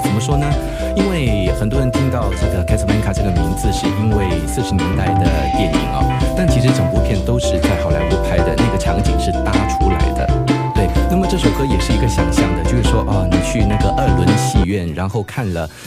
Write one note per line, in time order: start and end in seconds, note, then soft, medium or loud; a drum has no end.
0.00 0.29 C3 medium
0.00 0.33 G5 loud
0.00 closed hi-hat medium
0.04 0.29 C3 medium
0.04 0.21 C4 medium
0.04 0.22 E4 medium
0.04 0.20 E4 medium
0.04 0.22 G4 medium
0.04 0.20 G4 medium
0.04 0.22 C5 medium
0.04 0.20 C5 medium
0.04 snare loud
0.04 tambourine medium
0.30 0.49 G1 medium
0.30 0.44 E4 medium
0.30 0.44 G4 medium
0.30 0.44 C5 medium
0.30 0.52 F5 loud
0.30 kick medium
0.30 closed hi-hat medium
0.42 0.53 C4 soft
0.42 0.52 E4 medium
0.42 0.52 G4 medium
0.42 0.52 C5 medium
0.42 closed hi-hat soft
0.51 0.76 G1 medium
0.51 0.68 E4 medium
0.51 0.68 G4 medium
0.51 0.68 D5 medium
0.51 1.00 E5 medium
0.51 kick medium
0.51 closed hi-hat medium
0.51 tambourine medium
0.66 snare soft
0.79 0.97 C2 loud
0.79 0.91 E4 medium
0.79 0.91 G4 medium
0.79 0.91 C5 medium
0.79 closed hi-hat medium
0.98 1.23 B1 medium
0.98 1.16 C4 medium
0.98 1.17 E4 medium
0.98 1.15 E4 medium
0.98 1.17 G4 medium
0.98 1.15 G4 medium
0.98 1.12 C5 medium
0.98 1.17 C5 medium
0.98 1.15 C5 medium
0.98 snare loud
0.98 closed hi-hat medium
0.98 tambourine medium
1.27 1.44 G1 medium
1.27 1.39 E4 medium
1.27 1.39 G4 medium
1.27 1.39 A4 medium
1.27 2.18 E5 medium
1.27 kick medium
1.27 closed hi-hat medium
1.46 1.88 F1 loud
1.46 1.62 F4 medium
1.46 1.62 A4 medium
1.46 1.62 C5 medium
1.46 kick loud
1.46 closed hi-hat medium
1.46 tambourine medium
1.73 1.85 F4 medium
1.73 1.86 A4 medium
1.73 1.85 C5 medium
1.73 kick medium
1.73 closed hi-hat medium
1.93 2.23 F2 medium
1.93 2.11 C4 medium
1.93 2.09 F4 medium
1.93 2.12 F4 medium
1.93 2.09 A4 medium
1.93 2.12 A4 medium
1.93 2.09 C5 medium
1.93 2.12 C5 medium
1.93 snare loud
1.93 closed hi-hat medium
1.93 tambourine medium
2.21 2.39 C2 medium
2.21 2.33 F4 medium
2.21 2.33 A4 medium
2.21 2.33 C5 medium
2.21 kick medium
2.21 closed hi-hat medium
2.31 2.42 C4 soft
2.31 2.42 F4 medium
2.31 2.42 A4 medium
2.31 2.41 C5 medium
2.31 closed hi-hat medium
2.37 2.43 D#5 medium
2.37 closed hi-hat medium
2.41 2.66 E2 medium
2.41 2.57 F4 medium
2.41 2.57 A4 medium
2.41 2.57 C5 medium
2.41 3.20 E5 medium
2.41 kick medium
2.41 tambourine medium
2.69 2.87 D2 medium
2.69 2.80 F4 medium
2.69 2.81 A4 medium
2.69 2.80 C5 medium
2.69 kick medium
2.69 closed hi-hat medium
2.88 3.13 C2 loud
2.88 3.06 C4 medium
2.88 3.06 F4 medium
2.88 3.04 F4 medium
2.88 3.04 A4 medium
2.88 3.07 A4 medium
2.88 3.04 C5 medium
2.88 3.07 C5 medium
2.88 snare loud
2.88 closed hi-hat medium
2.88 tambourine medium
3.16 3.34 F1 medium
3.16 3.28 F4 medium
3.16 3.28 A4 medium
3.16 3.28 D5 medium
3.16 3.38 F5 medium
3.16 kick medium
3.16 closed hi-hat medium
3.27 snare soft
3.36 3.78 G1 loud
3.36 4.07 G2 medium
3.36 3.51 D4 medium
3.36 3.52 G4 medium
3.36 3.52 B4 loud
3.36 4.76 G5 medium
3.36 kick loud
3.36 closed hi-hat medium
3.36 tambourine medium
3.51 closed hi-hat medium
3.63 3.74 D4 medium
3.63 3.75 G4 medium
3.63 3.75 B4 medium
3.63 kick medium
3.63 closed hi-hat medium
3.75 snare soft
3.83 4.08 G2 medium
3.83 4.01 B3 medium
3.83 3.99 D4 medium
3.83 4.01 D4 medium
3.83 3.99 G4 medium
3.83 4.02 G4 medium
3.83 4.02 B4 medium
3.83 3.99 D5 medium
3.83 snare loud
3.83 closed hi-hat medium
3.83 tambourine medium
4.11 4.29 D2 medium
4.11 4.22 D4 medium
4.11 4.22 G4 medium
4.11 4.22 B4 medium
4.11 kick medium
4.11 closed hi-hat medium
4.21 4.32 B3 soft
4.21 4.32 D4 soft
4.21 4.32 G4 soft
4.21 4.31 B4 medium
4.30 4.56 B1 medium
4.30 4.46 D4 loud
4.30 4.46 G4 loud
4.30 4.46 D5 loud
4.30 kick medium
4.30 closed hi-hat medium
4.30 tambourine medium
4.47 snare soft
4.58 4.63 E2 soft
4.58 4.70 D4 medium
4.58 4.70 G4 medium
4.58 4.70 B4 medium
4.58 closed hi-hat medium
4.70 4.78 E2 medium
4.78 4.85 D2 soft
4.78 4.96 B3 medium
4.78 4.94 D4 medium
4.78 4.97 D4 medium
4.78 4.94 G4 medium
4.78 4.97 G4 medium
4.78 4.94 B4 medium
4.78 4.97 B4 medium
4.78 snare medium
4.78 tambourine loud
4.92 5.05 D2 medium
4.92 high tom medium
5.06 5.24 G2 loud
5.06 5.17 D4 medium
5.06 5.17 G4 medium
5.06 5.17 B4 medium
5.06 5.55 G5 medium
5.06 mid tom medium
5.16 floor tom medium
5.25 5.50 C2 loud
5.25 5.97 C3 medium
5.25 5.41 C4 medium
5.25 5.41 E4 medium
5.25 5.41 B4 loud
5.25 kick loud
5.25 crash medium
5.25 tambourine medium
5.53 5.71 G1 medium
5.53 5.65 C4 medium
5.53 5.65 E4 medium
5.53 5.65 B4 medium
5.53 5.75 E5 medium
5.53 closed hi-hat medium
5.73 5.98 G1 medium
5.73 5.91 G3 medium
5.73 5.91 C4 medium
5.73 5.89 C4 medium
5.73 5.89 E4 medium
5.73 5.91 E4 medium
5.73 5.89 B4 medium
5.73 5.92 B4 loud
5.73 6.23 G5 medium
5.73 snare loud
5.73 closed hi-hat medium
5.73 tambourine medium
6.01 6.19 C3 medium
6.01 6.12 C4 medium
6.01 6.12 E4 medium
6.01 6.12 B4 medium
6.01 kick loud
6.01 closed hi-hat medium
6.10 6.21 G3 soft
6.10 6.21 C4 medium
6.10 6.21 E4 medium
6.10 6.20 B4 medium
6.20 6.45 G1 medium
6.20 6.37 C4 medium
6.20 6.37 E4 medium
6.20 6.37 C5 medium
6.20 6.68 E5 medium
6.20 kick medium
6.20 closed hi-hat medium
6.20 tambourine medium
6.36 snare soft
6.48 6.90 C3 loud
6.48 6.59 C4 medium
6.48 6.59 E4 medium
6.48 6.60 D5 loud
6.48 kick medium
6.48 closed hi-hat medium
6.67 6.85 G3 medium
6.67 6.85 C4 medium
6.67 6.83 C4 loud
6.67 6.86 E4 medium
6.67 6.84 E4 medium
6.67 6.84 B4 loud
6.67 6.86 B4 medium
6.67 6.97 E5 medium
6.67 snare loud
6.67 closed hi-hat medium
6.67 tambourine loud
6.96 7.13 C2 loud
6.96 7.59 C3 medium
6.96 7.33 F4 medium
6.96 7.33 G4 medium
6.96 7.33 B4 medium
6.96 7.43 D5 medium
6.96 kick loud
6.96 open hi-hat medium
7.14 7.39 C2 loud
7.14 closed hi-hat medium
7.14 tambourine medium
7.42 7.85 D2 medium
7.42 7.54 F4 medium
7.42 7.54 G4 medium
7.42 7.54 D5 medium
7.42 8.90 D5 medium
7.42 closed hi-hat medium
7.53 snare soft
7.62 7.80 G3 medium
7.62 7.81 D4 medium
7.62 7.78 F4 medium
7.62 7.81 F4 medium
7.62 7.78 G4 medium
7.62 7.78 B4 medium
7.62 7.81 B4 medium
7.62 snare loud
7.62 closed hi-hat medium
7.62 tambourine medium
7.90 8.08 B1 medium
7.90 8.02 F4 medium
7.90 8.02 G4 medium
7.90 8.02 B4 medium
7.90 kick medium
7.90 closed hi-hat medium
8.00 8.11 G3 medium
8.00 8.11 D4 medium
8.00 8.11 F4 medium
8.00 8.10 B4 medium
8.10 8.43 A1 medium
8.10 8.26 F4 medium
8.10 8.26 G4 medium
8.10 8.26 B4 loud
8.10 kick medium
8.10 closed hi-hat medium
8.10 tambourine medium
8.26 snare soft
8.38 8.49 F4 loud
8.38 8.49 G4 loud
8.38 8.49 B4 loud
8.38 kick medium
8.38 closed hi-hat medium
8.48 8.57 G1 medium
8.58 8.82 A1 loud
8.58 8.75 G3 medium
8.58 8.75 D4 medium
8.58 8.76 F4 medium
8.58 8.74 F4 loud
8.58 8.74 G4 loud
8.58 8.74 B4 loud
8.58 8.76 B4 medium
8.58 snare loud
8.58 closed hi-hat medium
8.58 tambourine loud
8.86 9.03 B1 loud
8.86 8.97 F4 medium
8.86 8.97 G4 medium
8.86 8.98 B4 medium
8.86 9.35 F5 loud
8.86 kick medium
8.86 closed hi-hat medium
8.97 snare soft
9.05 9.30 C2 loud
9.05 9.77 C3 medium
9.05 9.21 E4 medium
9.05 9.21 F4 medium
9.05 9.22 A4 loud
9.05 kick loud
9.05 closed hi-hat medium
9.05 tambourine medium
9.33 9.74 C2 loud
9.33 9.45 E4 medium
9.33 9.45 F4 medium
9.33 9.45 B4 medium
9.33 9.54 E5 medium
9.33 closed hi-hat medium
9.44 snare soft
9.53 9.70 C4 medium
9.53 9.68 E4 medium
9.53 9.71 E4 medium
9.53 9.68 F4 medium
9.53 9.68 A4 medium
9.53 9.71 A4 medium
9.53 9.71 C5 loud
9.53 10.03 G5 loud
9.53 snare loud
9.53 closed hi-hat medium
9.53 tambourine medium
9.81 9.98 C2 medium
9.81 9.92 E4 medium
9.81 9.92 F4 medium
9.81 9.92 A4 medium
9.81 kick medium
9.81 closed hi-hat medium
9.90 10.01 C4 soft
9.90 10.01 E4 medium
9.90 10.01 A4 medium
9.90 10.00 C5 medium
10.00 10.24 C2 loud
10.00 10.15 E4 medium
10.00 10.15 F4 medium
10.00 10.15 B4 medium
10.00 10.50 F5 medium
10.00 kick medium
10.00 closed hi-hat loud
10.00 tambourine medium
10.16 snare soft
10.28 10.69 C3 loud
10.28 10.40 E4 medium
10.28 10.40 F4 medium
10.28 10.40 A4 loud
10.28 kick medium
10.28 closed hi-hat medium
10.47 10.65 C4 medium
10.47 10.65 E4 medium
10.47 10.63 E4 loud
10.47 10.63 F4 medium
10.47 10.65 A4 medium
10.47 10.63 A4 loud
10.47 10.66 C5 medium
10.47 10.78 A5 loud
10.47 snare loud
10.47 closed hi-hat medium
10.47 tambourine loud
10.76 10.93 B1 loud
10.76 10.86 E4 medium
10.76 10.87 F4 medium
10.76 10.87 B4 medium
10.76 11.26 F5 loud
10.76 kick loud
10.76 closed hi-hat medium
10.87 snare soft
10.95 11.19 C2 loud
10.95 11.67 C3 medium
10.95 11.10 D4 medium
10.95 11.11 F4 medium
10.95 11.11 C5 loud
10.95 kick loud
10.95 closed hi-hat medium
10.95 tambourine medium
11.23 11.64 A1 medium
11.23 11.34 D4 medium
11.23 11.34 F4 medium
11.23 11.34 C5 medium
11.23 12.62 A5 loud
11.23 closed hi-hat medium
11.35 snare soft
11.43 11.60 C4 medium
11.43 11.58 D4 medium
11.43 11.58 F4 medium
11.43 11.60 F4 medium
11.43 11.61 A4 medium
11.43 11.58 C5 medium
11.43 11.61 C5 medium
11.43 snare loud
11.43 closed hi-hat medium
11.43 tambourine medium
11.70 11.88 A1 loud
11.70 11.81 D4 medium
11.70 11.81 F4 medium
11.70 11.81 C5 medium
11.70 kick medium
11.70 closed hi-hat medium
11.80 11.91 C4 soft
11.80 11.90 F4 medium
11.80 11.90 A4 medium
11.80 11.90 C5 medium
11.90 12.23 C2 medium
11.90 12.05 D4 medium
11.90 12.05 F4 medium
11.90 12.05 C5 medium
11.90 kick medium
11.90 closed hi-hat loud
11.90 tambourine medium
12.06 snare soft
12.18 12.29 D4 loud
12.18 12.29 F4 medium
12.18 12.29 C5 loud
12.18 kick loud
12.18 closed hi-hat medium
12.28 12.36 B1 loud
12.36 12.62 A1 loud
12.36 12.54 C4 medium
12.36 12.52 D4 loud
12.36 12.55 F4 medium
12.36 12.53 F4 loud
12.36 12.52 A4 loud
12.36 12.55 A4 medium
12.36 12.55 C5 medium
12.36 snare loud
12.36 closed hi-hat medium
12.36 tambourine loud
12.65 12.82 B1 medium
12.65 12.76 D4 medium
12.65 12.76 F4 medium
12.65 12.76 C5 loud
12.65 kick medium
12.65 closed hi-hat medium
12.76 snare soft
12.84 13.09 C2 loud
12.84 13.56 C3 medium
12.84 13.00 C4 loud
12.84 13.00 E4 loud
12.84 13.00 B4 loud
12.84 kick loud
12.84 closed hi-hat medium
12.84 tambourine medium
13.11 13.54 G1 loud
13.11 13.23 C4 medium
13.11 13.23 E4 medium
13.11 13.23 B4 medium
13.11 13.57 E5 medium
13.11 closed hi-hat medium
13.31 13.49 G3 medium
13.31 13.47 C4 medium
13.31 13.50 C4 medium
13.31 13.47 E4 medium
13.31 13.50 E4 medium
13.31 13.47 B4 medium
13.31 13.50 B4 medium
13.31 snare loud
13.31 closed hi-hat loud
13.31 tambourine medium
13.58 13.78 G1 loud
13.58 13.70 C4 medium
13.58 13.70 E4 medium
13.58 13.70 C5 medium
13.58 14.52 G5 loud
13.58 kick medium
13.58 closed hi-hat medium
13.70 13.81 G3 soft
13.70 13.80 C4 soft
13.70 13.80 E4 medium
13.70 13.80 B4 medium
13.79 14.04 G1 medium
13.79 13.95 C4 medium
13.79 13.95 E4 medium
13.79 13.95 B4 medium
13.79 kick medium
13.79 closed hi-hat medium
13.79 tambourine medium
13.96 snare soft
14.06 14.49 C3 loud
14.06 14.18 C4 medium
14.06 14.18 E4 medium
14.06 14.18 B4 loud
14.06 kick medium
14.06 closed hi-hat medium
14.26 14.45 G3 medium
14.26 14.42 C4 loud
14.26 14.45 C4 medium
14.26 14.42 E4 medium
14.26 14.45 E4 medium
14.26 14.42 B4 loud
14.26 14.46 B4 medium
14.26 snare loud
14.26 closed hi-hat medium
14.26 tambourine medium
14.55 14.65 C2 loud
14.55 14.65 C3 medium
14.55 14.65 F4 medium
14.55 14.65 G4 medium
14.55 14.60 A#4 medium
14.55 kick loud
14.55 closed hi-hat medium
14.61 14.65 B4 loud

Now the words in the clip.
怎么说呢？因为很多人听到这个 Casablanca 这个名字，是因为四十年代的电影哦。但其实整部片都是在好莱坞拍的，那个场景是搭出来的。对，那么这首歌也是一个想象的，就是说，哦，你去那个二轮戏院，然后看了